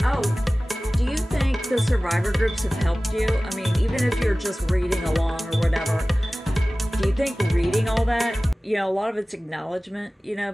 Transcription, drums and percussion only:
0.00 kick loud
0.00 shaker soft
0.13 low conga loud
0.24 cross-stick soft
0.24 closed hi-hat loud
0.24 shaker loud
0.37 shaker medium
0.47 kick loud
0.47 cross-stick medium
0.47 shaker soft
0.70 cross-stick medium
0.70 closed hi-hat loud
0.70 claves medium
0.70 shaker medium
0.84 shaker medium
0.94 kick loud
0.94 shaker soft
1.07 cross-stick soft
1.17 closed hi-hat loud
1.17 shaker loud
1.31 low conga medium
1.31 shaker medium
1.40 kick loud
1.40 cross-stick medium
1.40 shaker soft
1.54 cross-stick medium
1.54 claves medium
1.64 closed hi-hat loud
1.64 shaker medium
1.77 claves medium
1.77 shaker medium
1.87 kick loud
1.87 cross-stick soft
1.87 shaker soft
2.11 closed hi-hat medium
2.11 shaker medium
2.25 shaker medium
2.34 kick loud
2.34 cross-stick medium
2.34 claves medium
2.34 shaker soft
2.48 claves medium
2.58 closed hi-hat medium
2.58 shaker loud
2.71 cross-stick soft
2.71 low conga loud
2.71 shaker medium
2.81 kick loud
2.81 cross-stick soft
2.81 shaker soft
3.05 closed hi-hat loud
3.05 shaker medium
3.18 shaker medium
3.28 kick loud
3.28 cross-stick medium
3.28 claves medium
3.28 shaker soft
3.51 closed hi-hat loud
3.51 shaker medium
3.65 cross-stick soft
3.65 claves medium
3.65 shaker medium
3.75 kick loud
3.75 shaker soft
3.88 low conga medium
3.98 closed hi-hat medium
3.98 shaker loud
4.12 cross-stick medium
4.12 claves medium
4.12 shaker medium
4.22 kick loud
4.22 cross-stick loud
4.22 shaker soft
4.45 cross-stick soft
4.45 closed hi-hat medium
4.45 shaker medium
4.59 shaker medium
4.69 kick loud
4.69 shaker soft
4.92 cross-stick medium
4.92 closed hi-hat medium
4.92 claves medium
4.92 shaker medium
5.06 low conga medium
5.06 shaker medium
5.16 kick loud
5.16 cross-stick medium
5.16 shaker soft
5.29 cross-stick soft
5.39 closed hi-hat medium
5.39 shaker medium
5.52 claves medium
5.52 shaker soft
5.62 kick loud
5.62 shaker soft
5.76 cross-stick medium
5.76 claves medium
5.86 closed hi-hat medium
5.86 shaker medium
5.99 shaker medium
6.09 kick loud
6.09 cross-stick medium
6.09 cross-stick soft
6.09 shaker soft
6.23 claves soft
6.33 closed hi-hat medium
6.33 shaker medium
6.46 low conga medium
6.46 shaker soft
6.55 kick loud
6.55 cross-stick medium
6.55 claves medium
6.55 shaker soft
6.80 closed hi-hat medium
6.80 shaker medium
6.93 cross-stick soft
6.93 shaker medium
7.03 kick loud
7.03 cross-stick medium
7.03 shaker soft
7.26 closed hi-hat medium
7.26 shaker medium
7.40 cross-stick medium
7.40 claves medium
7.40 shaker medium
7.50 kick loud
7.50 shaker soft
7.63 low conga medium
7.74 cross-stick soft
7.74 closed hi-hat medium
7.74 shaker medium
7.87 shaker soft
7.97 kick loud
7.97 cross-stick medium
7.97 shaker soft
8.20 cross-stick medium
8.20 closed hi-hat medium
8.20 claves medium
8.20 shaker loud
8.34 shaker soft
8.44 kick loud
8.44 shaker soft

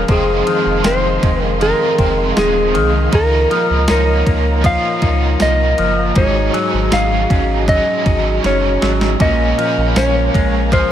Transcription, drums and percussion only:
0.08 kick loud
0.08 ride medium
0.47 ride soft
0.84 snare loud
0.84 ride medium
0.84 tambourine medium
1.23 kick loud
1.23 ride soft
1.61 ride medium
1.99 kick medium
1.99 ride soft
2.37 snare loud
2.37 ride medium
2.37 tambourine medium
2.75 ride soft
3.13 kick loud
3.13 ride medium
3.51 ride soft
3.88 snare loud
3.88 ride medium
3.88 tambourine medium
4.27 kick loud
4.27 ride soft
4.64 kick loud
4.64 ride medium
5.02 kick medium
5.02 ride soft
5.40 snare medium
5.40 ride medium
5.40 tambourine medium
5.78 ride soft
6.16 kick loud
6.16 ride medium
6.54 ride soft
6.92 snare loud
6.92 ride medium
6.92 tambourine medium
7.30 kick loud
7.30 ride soft
7.68 kick loud
7.68 ride medium
8.06 kick medium
8.06 ride soft
8.44 snare medium
8.44 ride medium
8.82 snare loud
8.82 ride soft
9.01 snare medium
9.20 kick loud
9.20 ride medium
9.59 ride soft
9.96 snare loud
9.96 ride medium
9.96 tambourine medium
10.35 kick loud
10.35 ride soft
10.72 kick medium
10.72 ride medium

